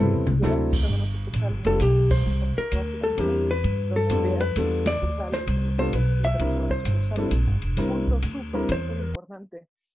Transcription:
0.00 0.12 G2 loud
0.00 0.24 G3 medium
0.00 0.24 B3 medium
0.00 0.25 C4 medium
0.00 0.25 E4 medium
0.00 0.25 A4 medium
0.12 0.27 E2 medium
0.27 0.41 C2 medium
0.27 mid tom loud
0.42 0.87 D2 loud
0.42 0.70 F#3 medium
0.42 0.70 C4 medium
0.42 0.71 D4 medium
0.42 0.71 E4 medium
0.42 0.71 A4 medium
0.42 snare medium
0.73 kick medium
0.73 crash medium
0.88 1.33 G1 medium
1.33 1.50 A1 medium
1.33 kick soft
1.33 hi-hat pedal medium
1.33 ride medium
1.50 1.64 G1 medium
1.64 1.79 F1 medium
1.64 1.79 G3 medium
1.64 1.79 B3 medium
1.64 1.79 D4 medium
1.64 1.79 F4 medium
1.64 1.79 A4 medium
1.64 1.81 A4 medium
1.64 ride soft
1.80 2.25 B1 medium
1.80 2.11 G4 medium
1.80 kick soft
1.80 hi-hat pedal medium
1.80 ride medium
2.11 2.54 C5 medium
2.11 kick medium
2.11 crash medium
2.26 2.55 C2 medium
2.58 3.00 A#4 medium
2.72 3.17 D2 medium
2.72 kick soft
2.72 hi-hat pedal medium
2.72 ride medium
3.04 3.20 A4 medium
3.17 3.62 E2 medium
3.17 3.45 G3 medium
3.17 3.46 C4 medium
3.17 3.46 D4 medium
3.17 3.46 E4 medium
3.17 3.49 G4 medium
3.17 3.46 A#4 medium
3.17 kick soft
3.17 ride medium
3.51 3.93 B4 loud
3.64 4.09 G2 medium
3.64 kick soft
3.64 ride medium
3.96 4.38 A4 medium
4.10 4.55 F2 medium
4.10 4.38 G3 medium
4.10 4.38 B3 medium
4.10 4.38 D4 medium
4.10 4.38 F4 medium
4.10 4.39 A4 medium
4.10 kick soft
4.10 hi-hat pedal medium
4.10 ride medium
4.40 4.57 B4 loud
4.40 ride soft
4.56 5.00 E2 medium
4.56 4.84 G3 medium
4.56 4.84 B3 medium
4.56 4.84 D4 medium
4.56 4.84 F4 medium
4.56 4.86 A4 medium
4.56 4.85 A4 medium
4.56 kick soft
4.56 hi-hat pedal medium
4.56 ride medium
4.86 5.30 D5 medium
4.86 snare medium
4.86 ride medium
5.02 5.46 D2 medium
5.32 5.76 C5 medium
5.32 snare medium
5.47 5.92 C2 medium
5.47 kick soft
5.47 ride medium
5.78 5.92 G3 medium
5.78 5.92 B3 medium
5.78 5.92 D4 medium
5.78 5.92 F4 medium
5.78 5.93 A4 medium
5.78 5.95 C5 medium
5.93 6.38 B1 medium
5.93 6.24 B4 medium
5.93 kick soft
5.93 hi-hat pedal medium
5.93 ride medium
6.24 6.67 E5 medium
6.24 ride soft
6.39 6.84 C2 medium
6.39 6.67 G3 medium
6.39 6.68 C4 medium
6.39 6.68 D4 medium
6.39 6.68 E4 medium
6.39 6.68 A#4 medium
6.39 kick soft
6.39 ride medium
6.70 7.13 C5 medium
6.70 kick medium
6.85 7.30 G1 medium
6.85 kick soft
6.85 hi-hat pedal medium
6.85 ride medium
7.16 7.30 G3 medium
7.16 7.30 C4 medium
7.16 7.30 D4 medium
7.16 7.31 E4 medium
7.16 7.31 A4 medium
7.16 ride soft
7.31 7.46 A#1 medium
7.31 kick soft
7.31 hi-hat pedal medium
7.31 ride medium
7.46 7.61 G1 medium
7.62 7.76 E1 medium
7.62 ride soft
7.77 8.22 C2 medium
7.77 8.05 G3 medium
7.77 8.05 C4 medium
7.77 8.05 D4 medium
7.77 8.05 E4 medium
7.77 8.05 A#4 medium
7.77 kick soft
7.77 snare soft
7.77 ride medium
8.08 kick medium
8.22 8.67 D2 medium
8.22 kick soft
8.22 hi-hat pedal medium
8.22 ride medium
8.54 8.67 G3 medium
8.54 8.68 C4 medium
8.54 8.68 D4 medium
8.54 8.68 E4 medium
8.54 8.68 A#4 medium
8.69 9.13 E2 medium
8.69 9.02 C5 medium
8.69 kick soft
8.69 ride medium
9.02 9.15 A#4 medium

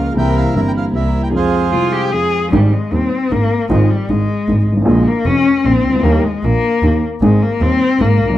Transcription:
0.00 0.14 C#2 soft
0.00 0.14 C#3 soft
0.00 0.13 F3 soft
0.00 0.14 A#3 soft
0.00 0.14 C#4 soft
0.00 0.15 C#4 soft
0.00 0.15 F4 soft
0.00 0.15 G#4 soft
0.00 0.15 A#4 soft
0.00 0.13 F5 medium
0.14 0.53 C2 medium
0.14 0.53 C3 medium
0.14 0.52 E3 medium
0.14 0.53 A#3 soft
0.14 0.53 C4 medium
0.14 0.54 C4 soft
0.14 0.53 E4 medium
0.14 0.54 G4 medium
0.14 0.54 A#4 medium
0.14 0.35 G5 medium
0.18 0.72 A#4 medium
0.18 0.55 E5 medium
0.37 0.55 F5 medium
0.53 0.92 G1 soft
0.53 0.93 G2 soft
0.53 0.89 E3 soft
0.53 0.90 A#3 soft
0.53 0.92 C4 soft
0.53 0.93 E4 soft
0.53 0.93 A#4 soft
0.53 0.61 E5 medium
0.57 0.93 G4 soft
0.68 0.72 G5 medium
0.77 0.86 F5 medium
0.91 1.31 C2 soft
0.91 1.31 C3 soft
0.91 1.30 E3 soft
0.91 1.30 A#3 soft
0.91 1.31 C4 soft
0.91 1.32 C4 soft
0.91 1.32 E4 soft
0.91 1.32 G4 soft
0.91 1.32 A#4 soft
0.96 1.22 E5 medium
1.23 1.28 G5 medium
1.32 1.70 F2 medium
1.32 1.69 F3 medium
1.32 1.70 G#3 soft
1.32 1.71 C4 soft
1.32 1.71 C4 medium
1.32 1.71 F4 medium
1.32 1.71 G#4 medium
1.32 1.71 G#4 soft
1.36 2.10 G#4 soft
1.36 2.10 C5 soft
1.36 2.10 F5 medium
1.71 2.10 C2 soft
1.71 2.11 C3 soft
1.71 2.09 F3 soft
1.71 2.10 G#3 soft
1.71 2.10 C4 soft
1.71 2.11 C4 soft
1.71 1.94 F4 medium
1.71 2.10 F4 soft
1.71 2.11 G#4 soft
1.75 2.12 G#4 soft
1.92 2.14 G4 medium
2.10 2.50 F2 soft
2.10 2.12 F3 soft
2.10 2.50 F3 soft
2.10 2.50 G#3 soft
2.10 2.50 C4 soft
2.10 2.51 C4 soft
2.10 2.50 F4 soft
2.10 2.52 G#4 medium
2.10 2.51 G#4 soft
2.52 2.69 G#1 medium
2.52 2.69 G#2 medium
2.52 2.69 D#3 medium
2.52 2.74 G3 medium
2.52 2.69 G#3 medium
2.52 2.69 C4 medium
2.52 2.69 G4 medium
2.73 2.94 G#3 medium
2.92 3.08 D#1 soft
2.92 3.08 D#2 medium
2.92 3.33 C4 medium
3.31 3.47 G#1 medium
3.31 3.48 G#1 soft
3.31 3.48 G#2 soft
3.31 3.70 A#3 medium
3.70 3.86 G#1 medium
3.70 3.86 G#2 medium
3.70 3.86 D#3 medium
3.70 3.86 G#3 medium
3.70 3.92 G#3 medium
3.70 3.87 C4 medium
3.70 3.87 F4 medium
3.90 4.11 G3 medium
4.10 4.26 G#1 medium
4.10 4.26 G#2 soft
4.10 4.68 G#3 medium
4.48 4.64 G#1 soft
4.48 4.64 G#1 medium
4.48 4.64 G#2 soft
4.67 4.86 G#1 medium
4.72 4.77 G1 soft
4.77 4.82 G#1 medium
4.82 4.87 A1 medium
4.82 5.02 A#1 medium
4.82 5.02 A#2 medium
4.82 5.02 C#3 medium
4.82 5.02 G#3 medium
4.82 5.02 A#3 medium
4.82 5.02 F4 medium
4.86 5.03 A#1 medium
4.86 5.09 G#3 medium
5.08 5.27 A#3 medium
5.25 5.42 F1 soft
5.25 5.42 F1 medium
5.25 5.42 F2 medium
5.25 5.67 C#4 medium
5.64 5.81 A#1 soft
5.64 5.81 A#1 medium
5.64 5.81 A#2 soft
5.64 6.05 C4 medium
5.84 6.02 C#2 medium
5.89 5.94 C2 soft
5.95 6.00 C#2 medium
6.00 6.04 D2 medium
6.00 6.19 D#2 medium
6.00 6.25 A#3 medium
6.04 6.21 D#2 medium
6.04 6.21 D#3 medium
6.04 6.20 G3 medium
6.04 6.21 A#3 medium
6.04 6.21 G4 medium
6.24 6.46 G#3 medium
6.43 6.60 A#1 medium
6.43 6.60 A#1 soft
6.43 6.60 A#2 soft
6.43 7.03 A#3 medium
6.82 6.99 D#2 medium
6.82 7.00 D#3 soft
7.21 7.38 G#1 medium
7.21 7.39 G#1 medium
7.21 7.39 G#2 medium
7.21 7.38 D#3 medium
7.21 7.38 G#3 medium
7.21 7.44 G#3 medium
7.21 7.38 C4 medium
7.21 7.39 G#4 medium
7.42 7.63 A#3 medium
7.60 7.78 D#1 soft
7.60 7.77 D#2 medium
7.60 7.78 D#2 soft
7.60 8.03 C4 medium
7.99 8.16 G#1 medium
7.99 8.17 G#1 soft
7.99 8.17 G#2 soft
7.99 8.38 A#3 medium
8.20 8.38 B1 medium
8.25 8.30 A#1 soft
8.30 8.35 B1 medium

